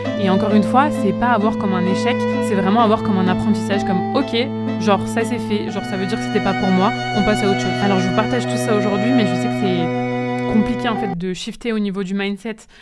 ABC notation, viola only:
X:1
M:12/8
L:1/8
Q:3/8=44
K:Ador
V:1 name="Viola"
C C C C C C C C C C C C | B,3 B,8- B, |]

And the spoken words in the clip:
Et encore une fois, c'est pas avoir comme un échec, c'est vraiment avoir comme un apprentissage, comme ok, genre ça c'est fait, genre ça veut dire que c'était pas pour moi, on passe à autre chose. Alors je vous partage tout ça aujourd'hui, mais je sais que c'est compliqué en fait de shifter au niveau du mindset